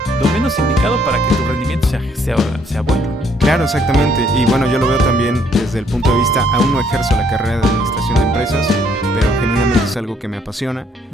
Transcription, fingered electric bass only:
0.06 C2
0.24 D#2
0.58 D#2
0.77 A#1
1.11 A#1
1.30 D#2
1.64 D#2
1.83 C2
2.17 C2
2.36 D#2
2.70 D#2
2.89 A#1
3.23 A#1
3.42 D#2
3.75 F1
3.94 G1
4.28 G1
4.46 A#1
4.80 A#1
5.00 F1
5.34 F1
5.52 A#1
5.87 A#1
6.05 G1
6.39 G1
6.59 A#1
6.92 A#1
7.11 F1
7.44 F1
7.63 A#1
7.97 A#1
8.16 D#2
8.50 D#2
8.68 G2
9.02 G2
9.22 C2
9.55 C2
9.75 G2

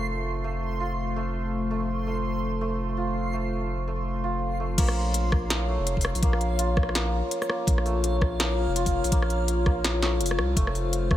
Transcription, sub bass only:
Already playing: F1
4.78 A#1
5.79 F1
6.15 A#1
6.23 A#1
7.67 A#1
8.68 F1
9.04 A#1
9.12 A#1
10.20 F1
10.38 C2
10.56 F1

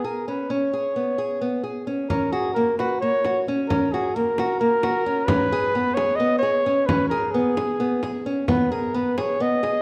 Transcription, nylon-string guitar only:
0.04 G#4
0.28 C#4
0.50 C#4
0.73 G#4
0.96 B3
1.18 G#4
1.41 B3
1.64 G#4
1.87 C#4
2.10 C#4
2.33 F#4
2.56 A#3
2.80 F#4
3.02 A#3
3.25 F#4
3.48 C#4
3.70 C#4
3.94 F#4
4.16 A#3
4.39 F#4
4.61 A#3
4.83 F#4
5.06 C#4
5.29 C#4
5.52 G#4
5.75 B3
5.97 G#4
6.20 B3
6.43 G#4
6.66 C#4
6.89 C#4
7.11 G#4
7.34 B3
7.57 G#4
7.80 B3
8.03 G#4
8.26 C#4
8.48 B3
8.72 G#4
8.94 B3
9.18 G#4
9.40 B3
9.63 G#4

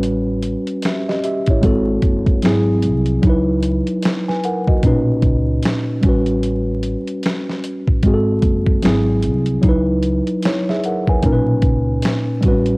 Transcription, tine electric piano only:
Already playing: G3 C#4 F#4 B4
0.86 G4 E5
1.09 G4 D#5
1.24 G4 E5
1.50 E4 C#5
1.61 G#3 C4 F#4 A4
2.43 F#3 C4 E4 G#4
3.22 F#3 D#4
3.27 E4 B4
4.28 B4 G#5
4.45 A#4 F#5
4.68 F#4 D#5
4.84 A#2 C#4 D#4 B4
6.01 G3 C#4
6.06 F#4 B4
8.04 G#3 C4 F#4 G#4
8.14 A4
8.82 F#3 C4 E4 G#4
9.62 F#3 D#4
9.67 E4 B4
10.46 E4 C#5
10.70 G#4 E5
10.86 A#4 F#5
11.09 B4 G#5
11.22 A#2 C#4 D#4 A#4
11.32 B4
12.41 G3 C4
12.46 F#4 B4
12.50 C#4

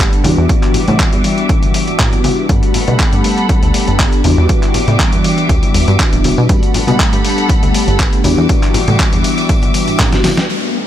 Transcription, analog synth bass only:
Already playing: G1
0.24 E2
0.38 E2
0.88 A2
1.13 E2
1.88 A2
1.99 A2
2.49 G2
2.88 B2
3.13 G2
3.49 D2
3.63 D2
3.88 G1
4.24 E2
4.38 E2
4.88 A2
5.13 E2
5.49 D2
5.75 E1
5.88 G2
6.13 E1
6.38 B2
6.49 G2
6.88 B2
7.13 G2
7.49 D2
7.63 D2
7.88 G1
8.25 E2
8.38 E2
8.88 A2
9.13 E2
9.88 A2
9.99 A2

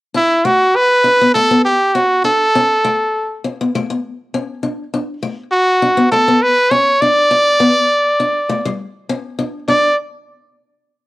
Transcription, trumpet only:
0.16 E4
0.45 F#4
0.76 B4
1.34 A4
1.65 G4
1.95 F#4
2.24 A4
5.52 F#4
6.11 A4
6.42 B4
6.71 C#5
7.01 D5
9.69 D5

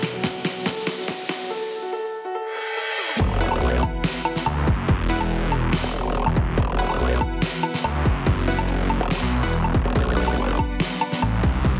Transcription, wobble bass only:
3.19 E1
3.62 B1
5.84 E1
6.05 E1
6.58 E1
7.00 B1
9.01 E1
9.85 E1
9.96 B1
10.38 F#1

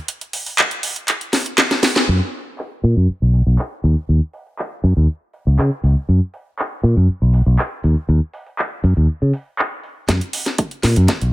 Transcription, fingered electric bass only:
2.09 F#2
2.84 A#2
2.97 F#2
3.09 muted fingered electric bass stroke
3.22 B1
3.47 B1
3.84 D#2
4.09 D#2
4.84 F#2
4.97 D#2
5.47 C#2
5.59 C#3
5.83 C#2
6.09 F#2
6.83 A#2
6.97 F#2
7.09 muted fingered electric bass stroke
7.22 B1
7.46 B1
7.84 D#2
8.09 D#2
8.84 F#2
8.97 D#2
9.22 C#3
10.09 F#2
10.84 A#2
10.97 F#2
11.09 muted fingered electric bass stroke
11.22 B1

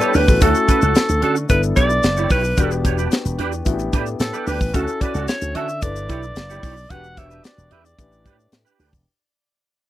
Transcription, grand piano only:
Already playing: G3 B3 D4 E4
0.02 A4 C#5
0.15 G4 B4
0.28 F#4 A4
0.41 A3 C#4 E4 F#4
1.49 B3 D4 E4 A4
2.57 B3 D4 F#4 G4
3.65 B3 D4 E4 F#4
3.73 G4
4.74 C#4 E4 F#4 A4
5.82 D4 E4 A4 B4
6.90 D4 F#4 G4 B4
7.98 D4 E4 G4 B4

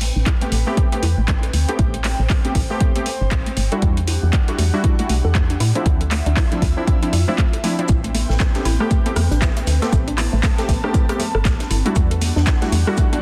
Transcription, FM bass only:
Already playing: A1
0.16 A1
0.52 A1
1.03 E2
1.18 A1
1.53 D2
1.79 A1
2.19 A1
2.55 A1
3.21 G1
3.32 A1
3.57 G1
3.82 E2
4.23 E2
4.59 E2
5.10 B1
5.25 E2
5.60 A2
5.86 D2
6.26 D2
6.62 D2
7.13 F2
7.89 A1
8.30 A1
8.65 A1
9.16 E2
9.31 A1
9.67 D2
9.93 A1
10.33 A1
10.69 A1
11.35 G1
11.45 A1
11.71 G1
11.96 E2
12.36 E2
12.72 E2

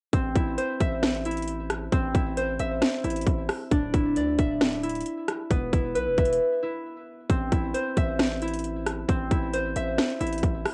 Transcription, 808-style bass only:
0.13 A1
0.36 A1
0.80 A1
1.92 A1
2.15 A1
2.59 A1
3.04 A1
3.27 A1
3.71 D1
3.94 D1
4.16 D2
4.39 D1
5.51 E1
5.73 E1
5.95 B1
6.07 E1
6.18 E1
7.30 A1
7.52 A1
7.97 A1
9.09 A1
9.31 A1
9.76 A1
10.21 A1
10.43 A1

